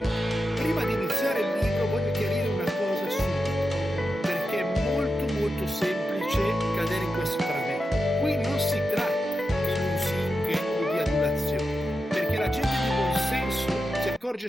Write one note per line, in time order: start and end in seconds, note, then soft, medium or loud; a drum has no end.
0.00 0.59 B4 medium
0.04 0.96 A1 medium
0.04 1.36 A2 medium
0.04 0.56 A3 medium
0.04 0.57 C#4 medium
0.04 0.58 E4 medium
0.04 0.59 B4 medium
0.04 kick loud
0.04 crash medium
0.31 0.56 E3 medium
0.31 ride medium
0.56 1.62 E3 medium
0.56 1.10 A3 medium
0.56 1.10 C#4 medium
0.56 1.11 E4 medium
0.56 0.84 A4 medium
0.56 1.11 B4 medium
0.56 ride medium
0.84 1.63 B3 medium
0.84 1.11 A4 medium
1.10 1.36 A3 medium
1.10 1.37 C#4 medium
1.10 1.63 E4 medium
1.10 1.36 E4 medium
1.10 1.35 B4 medium
1.10 1.35 C#5 medium
1.10 cross-stick medium
1.10 ride medium
1.36 1.62 C#4 medium
1.36 1.63 C#4 soft
1.36 1.63 E4 soft
1.36 1.62 B4 soft
1.36 1.85 D5 medium
1.62 2.54 G1 medium
1.62 2.13 G3 medium
1.62 2.15 G3 medium
1.62 2.14 B3 medium
1.62 2.15 D4 medium
1.62 2.17 A4 medium
1.62 kick medium
1.62 ride medium
1.89 2.41 B3 medium
2.14 2.41 G3 medium
2.14 3.20 G3 medium
2.14 2.41 B3 medium
2.14 2.41 D4 medium
2.14 2.39 A4 medium
2.14 ride medium
2.41 3.20 B3 medium
2.41 2.66 B3 soft
2.41 2.67 D4 soft
2.41 2.67 A4 medium
2.66 2.93 G3 medium
2.66 2.94 B3 medium
2.66 2.93 D4 medium
2.66 4.24 A4 medium
2.66 2.91 A4 medium
2.66 3.06 D5 medium
2.66 snare medium
2.66 ride medium
2.92 3.19 B3 soft
2.92 3.20 D4 medium
2.92 3.19 D4 soft
2.92 3.19 A4 soft
3.07 4.01 C#5 medium
3.18 4.11 F#1 medium
3.18 3.71 F#2 medium
3.18 4.52 F#2 medium
3.18 3.72 C#3 medium
3.18 3.69 E3 medium
3.18 3.70 A3 medium
3.18 3.70 C#4 medium
3.18 3.73 A4 medium
3.18 kick medium
3.18 ride medium
3.45 4.78 C#3 medium
3.45 ride medium
3.70 4.23 E3 medium
3.70 4.77 E3 medium
3.70 4.24 A3 medium
3.70 4.24 C#4 medium
3.70 4.27 A4 medium
3.70 ride medium
3.98 5.03 A3 medium
3.98 4.25 B4 medium
4.24 4.75 E3 medium
4.24 4.76 A3 medium
4.24 4.77 C#4 medium
4.24 4.77 F#4 medium
4.24 4.77 A4 medium
4.24 4.48 D5 medium
4.24 snare medium
4.24 ride medium
4.49 4.77 C#4 medium
4.49 4.99 E5 medium
4.75 5.69 D2 medium
4.75 5.29 D3 medium
4.75 5.28 D3 medium
4.75 5.28 E3 medium
4.75 5.29 A3 medium
4.75 5.30 E4 medium
4.75 5.31 A4 medium
4.75 kick loud
4.75 ride medium
5.03 5.56 A3 medium
5.28 6.35 D3 medium
5.28 5.80 E3 medium
5.28 5.83 A3 medium
5.28 5.82 E4 medium
5.28 5.84 A4 medium
5.28 ride soft
5.56 7.14 A3 medium
5.81 6.33 E3 medium
5.81 6.34 A3 soft
5.81 6.35 E4 medium
5.81 6.34 E4 medium
5.81 6.36 A4 medium
5.81 6.21 D5 medium
5.81 snare medium
5.81 ride soft
6.09 6.35 D4 medium
6.21 7.16 C#5 medium
6.34 7.26 A1 medium
6.34 7.67 A2 medium
6.34 6.86 A3 medium
6.34 6.87 C#4 medium
6.34 6.88 E4 medium
6.34 6.90 B4 medium
6.34 kick loud
6.34 ride soft
6.61 6.87 E3 medium
6.61 ride medium
6.87 7.93 E3 medium
6.87 7.39 A3 medium
6.87 7.38 C#4 medium
6.87 7.40 E4 medium
6.87 7.41 B4 medium
6.87 ride medium
7.14 7.93 B3 medium
7.14 7.41 B4 medium
7.39 7.66 A3 medium
7.39 7.66 C#4 medium
7.39 7.93 E4 medium
7.39 7.65 E4 medium
7.39 7.63 B4 medium
7.39 7.80 F#5 medium
7.39 snare medium
7.39 ride medium
7.65 7.93 C#4 medium
7.65 7.92 C#4 soft
7.65 7.92 E4 soft
7.65 7.92 B4 soft
7.80 8.72 E5 medium
7.92 8.84 G1 medium
7.92 8.42 G3 medium
7.92 8.44 G3 medium
7.92 8.43 B3 medium
7.92 8.44 D4 medium
7.92 8.46 A4 medium
7.92 kick loud
7.92 ride medium
8.19 8.71 B3 medium
8.43 8.70 G3 medium
8.43 9.49 G3 medium
8.43 8.71 B3 medium
8.43 8.71 D4 medium
8.43 8.69 A4 medium
8.43 ride medium
8.70 9.50 B3 medium
8.70 8.96 B3 soft
8.70 8.97 D4 soft
8.70 8.97 A4 soft
8.70 8.99 D5 medium
8.95 9.23 G3 medium
8.95 9.24 B3 medium
8.95 9.23 D4 medium
8.95 10.54 A4 medium
8.95 9.21 A4 medium
8.95 snare medium
8.95 ride medium
9.00 9.39 D5 medium
9.22 9.50 B3 soft
9.22 9.50 D4 medium
9.22 9.50 D4 soft
9.22 9.49 A4 soft
9.39 9.51 B4 medium
9.49 10.41 F#1 medium
9.49 10.02 F#2 medium
9.49 10.02 C#3 medium
9.49 10.00 E3 medium
9.49 10.01 F#3 medium
9.49 10.02 A3 medium
9.49 10.02 C#4 medium
9.49 10.03 A4 medium
9.49 10.05 C#5 medium
9.49 kick loud
9.49 ride medium
9.75 10.27 A3 medium
9.75 ride medium
10.01 10.53 E3 soft
10.01 11.07 F#3 medium
10.01 10.53 A3 medium
10.01 10.54 C#4 medium
10.01 10.56 A4 medium
10.01 ride medium
10.06 10.31 B4 medium
10.29 11.07 A3 medium
10.29 10.56 A4 medium
10.53 11.06 E3 medium
10.53 11.06 A3 medium
10.53 11.07 C#4 medium
10.53 11.11 E4 medium
10.53 11.07 A4 medium
10.53 10.83 C#5 medium
10.53 snare medium
10.53 ride soft
10.82 11.08 C#4 medium
10.82 11.09 E5 medium
11.06 11.98 D2 medium
11.06 11.59 D3 medium
11.06 11.57 E3 medium
11.06 11.58 A3 medium
11.06 11.59 D4 medium
11.06 12.08 A4 medium
11.06 11.60 A4 medium
11.06 kick loud
11.06 ride medium
11.34 11.85 A3 medium
11.58 12.64 D3 medium
11.58 12.10 E3 medium
11.58 12.11 A3 soft
11.58 12.12 D4 medium
11.58 12.13 A4 medium
11.58 ride soft
11.86 12.65 A3 medium
12.11 12.63 E3 medium
12.11 12.64 A3 medium
12.11 12.65 D4 medium
12.11 12.64 E4 medium
12.11 12.65 A4 medium
12.11 12.36 D5 medium
12.11 snare soft
12.29 mid tom medium
12.38 12.65 D4 medium
12.38 12.63 F#5 medium
12.46 floor tom medium
12.63 13.69 C2 medium
12.63 13.16 C3 medium
12.63 13.95 C3 medium
12.63 13.15 E3 medium
12.63 13.15 C4 medium
12.63 13.17 E4 medium
12.63 13.18 G4 medium
12.63 12.90 G5 medium
12.63 kick loud
12.63 crash loud
12.90 13.42 G3 medium
12.90 13.15 A5 medium
13.15 13.67 E3 medium
13.15 13.67 C4 medium
13.15 13.95 E4 medium
13.15 13.69 E4 medium
13.15 13.69 G4 medium
13.15 13.43 G5 medium
13.15 snare medium
13.15 ride medium
13.43 14.16 G3 medium
13.43 13.93 C5 medium
13.67 14.14 A1 loud
13.67 14.16 E3 medium
13.67 14.16 C4 medium
13.67 14.16 E4 medium
13.67 14.16 G4 medium
13.67 snare medium
13.67 ride medium
13.93 14.16 E4 medium
13.93 14.16 D5 medium
13.93 ride medium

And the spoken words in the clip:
modo. Prima di iniziare il libro voglio chiarire una cosa subito, perché è molto molto semplice cadere in questo tranello. Qui non si tratta di lusinghe o di adulazione perché la gente di buon senso si accorge